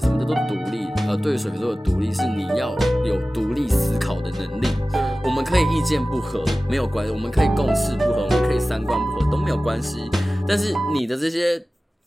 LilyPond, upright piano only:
<<
  \new Staff \with { instrumentName = "Upright piano" } { \time 12/8 \key b \dorian \tempo 4. = 65 r8 <f'' fis''>2. fis''8 d''8 <ais' b'>4.~ | <ais' b'>4. r8 g''8 a''8 <ais'' b''>2. | g''8 e''8 d''8 <fis' b'>8 r8 <ais'' b''>2. b''8 | }
  \new Staff \with { instrumentName = "Upright piano" } { \time 12/8 \key b \dorian <dis a cis'>8 r1 r4. | <g b cis'>8 r1 r4. | <fis gis d'>4. r1 r8 | }
>>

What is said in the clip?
什么叫做独立？呃，对于水瓶座的独立是你要有独立思考的能力。嗯，我们可以意见不合没有关系，我们可以共事不合，我们可以三观不合都没有关系。但是你的这些